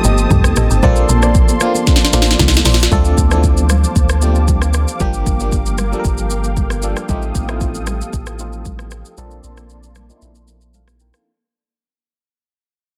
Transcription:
Already playing: F3 A3 C4 D#4 G4 A4 C5 A5 D#6
0.04 G1 G4 A4 D#5, high conga, shaker
0.18 shaker
0.31 C2 G4, kick, mid tom, low conga, shaker
0.44 cross-stick, high conga, shaker
0.56 A1 C4 G4 A4 D#5, cross-stick, shaker
0.70 G1 G4, shaker
0.83 A#1 F3 A#3 C4 D4 A4 C5 D5 C6, kick, low conga, shaker
0.96 shaker
1.09 A#1, high conga, shaker
1.22 A4 C5 D5, cross-stick, shaker
1.35 kick, shaker
1.49 high conga, shaker
1.61 F3 A#3 C4 D4 F4, cross-stick, shaker
1.75 high conga, shaker
1.87 kick, snare, shaker
1.96 snare
2.00 shaker
2.05 snare
2.13 A1 F3 A#3 C4 D4 F4 A4 C5 D5, snare, high conga, shaker
2.22 snare
2.27 shaker
2.31 snare
2.39 C2, kick, snare, low conga, shaker
2.48 snare
2.53 high conga, shaker
2.57 snare
2.65 A#1 A4 C5 D5, snare, open hi-hat, shaker
2.74 snare
2.79 snare, shaker
2.92 D2 F3 A3 C4 D4 A4 C5 F5 A5 D6, kick, low conga, shaker
3.05 shaker
3.18 D2, kick, high conga, shaker
3.31 E3 A3 C4 D4 A4, cross-stick, shaker
3.38 F3
3.44 kick, shaker
3.57 high conga, shaker
3.70 cross-stick, low conga, shaker
3.83 high conga, shaker
3.96 D2, kick, shaker
4.09 cross-stick, shaker
4.22 F3 A3 C4 D4 G4, high conga, shaker
4.35 shaker
4.48 kick, low conga, shaker
4.61 cross-stick, high conga, shaker
4.74 cross-stick, shaker
4.88 shaker
5.00 G1 F3 G3 A#3 D4 G4 A#4 G5, kick, low conga, shaker
5.14 shaker
5.26 G1, kick, high conga, shaker
5.40 F3 G3 A#3 D4 G4, shaker
5.52 kick, shaker
5.66 high conga, shaker
5.78 cross-stick, low conga, shaker
5.92 F3 G3 A#3 D4 A4, high conga, shaker
5.99 A#4
6.05 G1, kick, shaker
6.18 shaker
6.30 high conga, shaker
6.44 shaker
6.57 kick, low conga, shaker
6.70 cross-stick, high conga, shaker
6.83 F3 G3 A#3 D4 A4, shaker
6.97 cross-stick, shaker
7.09 A1 F3 A3 C4 D#4 G4 A4 D#6, kick, low conga, shaker
7.22 shaker
7.35 A1, kick, high conga, shaker
7.49 F3 A3 C4 D#4 E4, cross-stick, shaker
7.56 F4
7.61 kick, shaker
7.75 high conga, shaker
7.87 cross-stick, low conga, shaker
8.01 high conga, shaker
8.13 A1, kick, shaker
8.26 cross-stick, shaker
8.39 F3 A3 C4 D#4 F4, high conga, shaker
8.53 shaker
8.65 kick, low conga, shaker
8.79 cross-stick, high conga, shaker
8.91 cross-stick, shaker
9.05 shaker
9.18 A#1 F3 A#3 C4 D4 A4 D5 A5 C6, low conga, shaker
9.31 shaker
9.44 A#1, high conga, shaker
9.57 F3 A#3 C4 D4 A4, cross-stick, shaker
9.70 shaker
9.83 high conga, shaker
9.96 cross-stick, low conga, shaker
10.09 F3 A#3 C4 D4 D#4, high conga, shaker
10.17 E4
10.22 A#1, shaker
10.35 shaker
10.48 high conga, shaker
10.61 shaker
10.74 A4 F5, low conga, shaker
10.87 cross-stick, high conga, shaker
11.00 A#4 G5, shaker
11.14 A4 F5, cross-stick, shaker

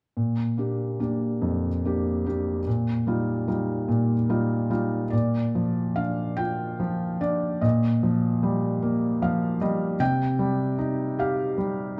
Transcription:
0.17 A#2
0.58 A#3 D4 G4
1.00 A#3 D4 G4
1.42 F2
1.85 A#3 D4 G4
2.26 A#3 D4 G4
2.67 A#2
3.07 G3 D#4 F4
3.48 G3 D#4 F4
3.88 A#2
4.29 G3 D#4 F4
4.70 G3 D#4 F4
5.10 A#2 D5
5.55 F3
5.96 D4 F5
6.37 F4 G5
6.80 F3
7.21 D4 D5
7.61 A#2 D#5
8.03 F3
8.43 G3
8.82 A#3
9.22 F3 F5
9.61 G3 D#5
10.00 C3 G5
10.39 G3
10.78 D#4
11.19 G4 F5
11.58 G3

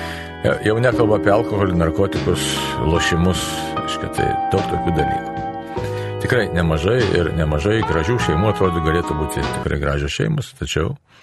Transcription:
Already playing: E2 B3 D4 F#4 G#4 D5
0.52 kick, closed hi-hat
0.92 D#2 E3 A#3 C#4 D#4 G4 C#5, kick, closed hi-hat
1.74 closed hi-hat
2.13 C#2, snare, closed hi-hat
2.57 D#4
2.95 G4, kick, closed hi-hat
3.35 D#2, kick, closed hi-hat
3.77 D#5
4.17 G5, closed hi-hat
4.56 A#1, snare, closed hi-hat
4.99 G5
5.36 kick, closed hi-hat
5.76 G#1 G#3 B3 D#4 F#4 B4 A#5, kick, closed hi-hat
6.58 closed hi-hat
6.98 F#1, snare, closed hi-hat
7.79 B4, kick, closed hi-hat
8.19 A#1 G#4, kick, closed hi-hat
8.64 F#4
9.01 D#4, snare, closed hi-hat
9.41 B1 B4, snare, closed hi-hat

